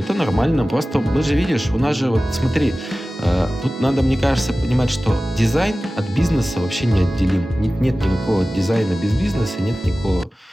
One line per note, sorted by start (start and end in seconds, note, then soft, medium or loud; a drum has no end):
0.00 2.13 C#3 medium
0.00 0.24 A3 medium
0.00 2.13 A3 medium
0.00 0.24 C#4 medium
0.00 0.24 E4 medium
0.00 0.25 G#4 medium
0.00 2.13 G#4 medium
0.00 0.28 B4 loud
0.00 0.45 C#5 loud
0.19 snare soft
0.19 closed hi-hat soft
0.32 0.62 A1 medium
0.32 1.00 A3 medium
0.32 1.00 C#4 medium
0.32 1.00 E4 medium
0.32 1.01 G#4 medium
0.32 1.01 B4 medium
0.32 kick medium
0.32 closed hi-hat medium
0.55 closed hi-hat soft
0.69 1.76 G#4 medium
0.69 closed hi-hat medium
0.92 1.04 A2 loud
0.92 snare soft
0.92 closed hi-hat soft
1.05 1.24 A1 medium
1.05 2.06 A3 medium
1.05 2.07 C#4 medium
1.05 2.07 E4 medium
1.05 2.07 G#4 medium
1.05 2.08 B4 medium
1.05 kick medium
1.05 closed hi-hat medium
1.29 1.41 B1 medium
1.29 kick medium
1.29 closed hi-hat soft
1.42 finger snap medium
1.42 muted fingered electric bass stroke soft
1.42 snare loud
1.42 closed hi-hat medium
1.65 1.82 A1 medium
1.65 kick loud
1.65 closed hi-hat soft
1.79 2.18 A2 loud
1.79 closed hi-hat medium
2.02 closed hi-hat medium
2.15 2.73 E1 loud
2.15 4.33 E3 medium
2.15 4.33 G#3 medium
2.15 3.31 G#3 loud
2.15 3.31 D#4 medium
2.15 3.32 E4 medium
2.15 4.33 F#4 medium
2.15 3.32 F#4 medium
2.15 3.32 B4 loud
2.15 2.85 C#5 loud
2.15 kick loud
2.15 closed hi-hat medium
2.38 closed hi-hat medium
2.51 closed hi-hat medium
2.75 closed hi-hat medium
2.88 3.64 D#5 loud
2.88 finger snap medium
2.88 snare loud
2.88 closed hi-hat medium
3.11 closed hi-hat soft
3.25 3.54 G#1 medium
3.25 kick loud
3.25 closed hi-hat medium
3.48 4.35 G#3 medium
3.48 4.35 B3 medium
3.48 4.36 E4 medium
3.48 4.36 F#4 medium
3.48 4.36 B4 medium
3.48 closed hi-hat soft
3.62 5.11 E5 loud
3.62 closed hi-hat medium
3.85 muted fingered electric bass stroke soft
3.85 snare soft
3.85 closed hi-hat soft
3.99 4.28 F#1 medium
3.99 kick medium
3.99 closed hi-hat medium
4.22 kick medium
4.22 closed hi-hat soft
4.35 4.65 A#1 loud
4.35 5.07 D3 medium
4.35 5.02 A#3 medium
4.35 5.07 A#3 medium
4.35 5.02 D4 medium
4.35 5.03 F4 medium
4.35 5.07 A4 medium
4.35 5.03 A4 medium
4.35 5.03 C5 medium
4.35 finger snap medium
4.35 snare loud
4.35 closed hi-hat medium
4.58 kick medium
4.58 closed hi-hat soft
4.73 5.01 G1 medium
4.73 closed hi-hat medium
4.95 closed hi-hat medium
5.08 5.66 A1 loud
5.08 10.17 C#3 medium
5.08 6.09 A3 medium
5.08 7.98 A3 medium
5.08 5.17 C4 medium
5.08 6.10 E4 medium
5.08 6.10 G#4 medium
5.08 6.10 B4 loud
5.08 5.84 C#5 loud
5.08 7.98 G#5 medium
5.08 kick loud
5.08 closed hi-hat medium
5.15 6.13 C#4 medium
5.31 closed hi-hat medium
5.45 closed hi-hat medium
5.68 closed hi-hat medium
5.81 6.21 A4 loud
5.81 finger snap medium
5.81 snare loud
5.81 closed hi-hat medium
6.04 closed hi-hat soft
6.18 6.47 G#1 loud
6.18 6.85 A3 medium
6.18 6.85 C#4 medium
6.18 6.86 E4 medium
6.18 6.86 G#4 medium
6.18 7.65 G#4 medium
6.18 6.86 C#5 medium
6.18 kick loud
6.18 closed hi-hat medium
6.40 closed hi-hat soft
6.54 closed hi-hat medium
6.78 muted fingered electric bass stroke soft
6.78 snare soft
6.78 closed hi-hat medium
6.91 7.20 F#1 loud
6.91 7.92 A3 medium
6.91 7.92 C#4 medium
6.91 7.93 E4 medium
6.91 7.93 G#4 medium
6.91 7.93 C#5 medium
6.91 kick medium
6.91 closed hi-hat medium
7.14 kick loud
7.14 closed hi-hat soft
7.27 finger snap medium
7.27 snare loud
7.27 closed hi-hat medium
7.50 kick loud
7.50 closed hi-hat soft
7.64 8.02 A1 medium
7.64 closed hi-hat medium
7.87 closed hi-hat medium
8.00 8.59 B1 loud
8.00 9.16 A3 medium
8.00 10.18 A3 medium
8.00 9.16 C#4 medium
8.00 10.18 E4 loud
8.00 9.17 E4 medium
8.00 9.17 F#4 medium
8.00 8.76 B4 loud
8.00 9.17 B4 loud
8.00 kick loud
8.00 closed hi-hat medium
8.23 closed hi-hat medium
8.37 closed hi-hat medium
8.60 closed hi-hat medium
8.73 9.47 C#5 loud
8.73 finger snap medium
8.73 snare loud
8.73 closed hi-hat medium
8.97 closed hi-hat soft
9.10 9.40 G#1 medium
9.10 kick medium
9.10 closed hi-hat medium
9.33 10.20 A3 medium
9.33 10.19 C#4 medium
9.33 10.21 E4 medium
9.33 10.21 F#4 medium
9.33 10.21 C#5 medium
9.33 closed hi-hat soft
9.47 10.23 E5 loud
9.47 closed hi-hat medium
9.71 muted fingered electric bass stroke soft
9.71 snare soft
9.71 closed hi-hat soft
9.84 10.13 F#1 loud
9.84 kick loud
9.84 closed hi-hat medium
10.08 kick loud
10.08 closed hi-hat soft
10.20 10.23 D3 medium
10.20 10.23 A#3 medium
10.20 10.23 A4 medium